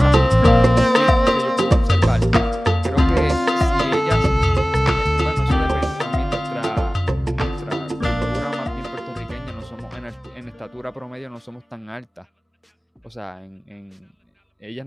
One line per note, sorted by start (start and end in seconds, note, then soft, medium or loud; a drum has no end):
0.00 0.23 C2 loud
0.00 0.40 A#3 medium
0.00 0.16 D4 medium
0.00 0.41 A#4 medium
0.00 0.42 F5 medium
0.00 shaker medium
0.13 2.03 C4 loud
0.13 0.29 F4 medium
0.13 0.28 A4 medium
0.13 high agogo medium
0.13 shaker medium
0.31 0.41 A1 loud
0.31 shaker loud
0.42 0.81 A#1 loud
0.42 2.29 A#3 medium
0.42 2.30 A#4 medium
0.42 2.31 D5 medium
0.42 kick loud
0.42 high agogo medium
0.42 shaker medium
0.47 2.32 F5 medium
0.64 0.75 A4 medium
0.64 0.74 C5 medium
0.64 shaker medium
0.77 0.92 A#4 medium
0.77 0.92 D5 medium
0.77 open hi-hat medium
0.77 shaker medium
0.95 cross-stick loud
0.95 high agogo medium
0.95 shaker loud
1.08 kick medium
1.08 low woodblock medium
1.08 shaker medium
1.26 1.38 A#4 medium
1.26 1.37 D5 medium
1.26 high agogo medium
1.26 shaker medium
1.40 shaker medium
1.58 1.69 G4 medium
1.58 1.69 A#4 medium
1.58 high agogo medium
1.58 shaker loud
1.71 1.87 A#4 medium
1.71 1.86 D5 medium
1.71 kick loud
1.71 shaker medium
1.90 mid tom loud
1.90 high agogo medium
1.90 shaker medium
2.02 2.39 A1 medium
2.02 2.18 A4 medium
2.02 2.18 C5 medium
2.02 cross-stick medium
2.02 open hi-hat medium
2.02 shaker medium
2.22 2.33 G4 medium
2.22 2.32 A#4 medium
2.22 shaker loud
2.33 2.97 A#3 medium
2.33 2.50 F4 medium
2.33 2.97 A#4 medium
2.33 2.49 A#4 medium
2.33 2.98 D5 medium
2.33 2.98 F5 medium
2.33 kick medium
2.33 clap loud
2.33 high agogo medium
2.33 low woodblock medium
2.33 shaker medium
2.52 shaker medium
2.65 2.81 F4 medium
2.65 2.81 A4 medium
2.65 cross-stick loud
2.65 mid tom medium
2.65 high agogo medium
2.65 shaker medium
2.84 2.96 G4 medium
2.84 2.95 A#4 medium
2.84 shaker loud
2.95 3.34 D2 loud
2.95 5.45 D3 medium
2.95 5.46 C4 medium
2.95 5.47 F4 medium
2.95 3.95 F4 loud
2.95 kick loud
2.95 high agogo medium
2.95 shaker medium
3.00 5.48 D5 medium
3.17 3.27 A4 medium
3.17 3.27 C5 medium
3.17 shaker medium
3.29 3.45 A#4 medium
3.29 3.44 D5 medium
3.29 open hi-hat medium
3.29 shaker medium
3.48 cross-stick loud
3.48 high agogo medium
3.48 shaker loud
3.60 kick medium
3.60 low woodblock medium
3.60 shaker medium
3.79 3.91 A#4 medium
3.79 3.90 D5 medium
3.79 high agogo medium
3.79 shaker medium
3.92 4.08 F4 medium
3.92 4.07 A4 medium
3.92 4.56 A4 loud
3.92 cross-stick medium
3.92 shaker medium
4.11 4.20 A1 medium
4.11 high agogo medium
4.11 shaker medium
4.24 4.60 C2 loud
4.24 4.39 A4 medium
4.24 4.39 D5 medium
4.24 kick loud
4.24 shaker medium
4.42 mid tom loud
4.42 high agogo medium
4.42 shaker medium
4.55 5.47 A4 loud
4.55 4.71 A4 medium
4.55 4.70 C5 medium
4.55 shaker medium
4.74 4.97 C2 medium
4.74 cross-stick loud
4.74 shaker medium
4.87 5.03 F4 medium
4.87 5.02 A4 medium
4.87 kick loud
4.87 cross-stick loud
4.87 clap loud
4.87 high agogo medium
4.87 shaker medium
5.05 5.28 D2 medium
5.05 shaker medium
5.18 5.34 F4 medium
5.18 5.34 A4 medium
5.18 high agogo medium
5.18 shaker medium
5.36 5.47 C2 medium
5.36 shaker loud
5.48 5.86 D2 loud
5.48 7.35 D3 medium
5.48 7.36 C4 medium
5.48 7.36 F4 medium
5.48 6.03 G4 loud
5.48 kick loud
5.48 high agogo medium
5.48 shaker medium
5.53 7.37 D5 medium
5.69 5.80 A4 medium
5.69 5.79 C5 medium
5.69 shaker medium
5.82 5.97 A#4 medium
5.82 5.97 D5 medium
5.82 open hi-hat medium
5.82 shaker medium
6.00 7.27 F4 medium
6.00 cross-stick loud
6.00 high agogo medium
6.00 shaker medium
6.13 kick loud
6.13 low woodblock medium
6.13 shaker medium
6.31 6.43 A#4 medium
6.31 6.43 D5 medium
6.31 high agogo medium
6.31 shaker medium
6.45 shaker medium
6.63 6.75 F4 medium
6.63 6.74 A4 medium
6.63 high agogo medium
6.63 shaker loud
6.77 6.92 A4 medium
6.77 6.91 D5 medium
6.77 kick loud
6.77 shaker medium
6.95 mid tom loud
6.95 high agogo medium
6.95 shaker medium
7.07 7.44 C2 loud
7.07 7.23 A4 medium
7.07 7.23 C5 medium
7.07 cross-stick medium
7.07 shaker medium
7.27 7.38 F4 medium
7.27 7.37 A4 medium
7.27 shaker loud
7.38 8.02 D3 medium
7.38 8.03 C4 medium
7.38 8.03 F4 medium
7.38 7.55 F4 medium
7.38 7.55 A4 medium
7.38 8.02 D5 medium
7.38 kick loud
7.38 clap loud
7.38 high agogo medium
7.38 shaker medium
7.58 shaker medium
7.71 7.87 E4 medium
7.71 7.86 G4 medium
7.71 cross-stick medium
7.71 high agogo medium
7.71 shaker medium
7.89 8.01 F4 medium
7.89 8.00 A4 medium
7.89 shaker loud
8.00 8.39 A#1 loud
8.00 10.50 A#3 medium
8.00 8.69 D4 loud
8.00 10.51 A#4 medium
8.00 10.52 D5 medium
8.00 kick loud
8.00 high agogo medium
8.00 shaker medium
8.05 10.53 F5 medium
8.22 8.32 A4 medium
8.22 8.32 C5 medium
8.22 shaker medium
8.35 8.50 A#4 medium
8.35 8.49 D5 medium
8.35 open hi-hat medium
8.35 shaker medium
8.53 cross-stick loud
8.53 high agogo medium
8.53 shaker loud
8.66 9.30 F4 loud
8.66 kick medium
8.66 low woodblock medium
8.66 shaker medium
8.84 8.96 A#4 medium
8.84 8.95 D5 medium
8.84 high agogo medium
8.84 shaker medium
8.97 9.13 G4 medium
8.97 9.12 A#4 medium
8.97 cross-stick loud
8.97 shaker medium
9.16 9.25 A1 medium
9.16 high agogo medium
9.16 shaker loud
9.29 9.65 A#1 loud
9.29 9.50 D4 loud
9.29 9.45 A#4 medium
9.29 9.44 D5 medium
9.29 kick loud
9.29 shaker medium
9.47 10.25 C4 loud
9.47 mid tom medium
9.47 high agogo medium
9.47 shaker medium
9.60 9.76 A4 medium
9.60 9.76 C5 medium
9.60 shaker medium
9.79 10.02 A#1 medium
9.79 cross-stick medium
9.79 shaker loud
9.92 10.08 F4 medium
9.92 10.07 A#4 medium
9.92 kick medium
9.92 cross-stick loud
9.92 clap loud
9.92 high agogo medium
9.92 shaker medium
10.10 10.33 C2 loud
10.10 shaker medium
10.23 10.45 C4 medium
10.23 10.39 F4 medium
10.23 10.39 A4 medium
10.23 high agogo medium
10.23 shaker medium
10.42 10.52 A1 loud
10.42 12.32 D4 loud
10.42 shaker loud
10.53 13.03 A#3 medium
10.53 13.04 A#4 medium
10.53 10.63 C#5 medium
10.58 13.05 F5 medium
10.63 13.08 D5 medium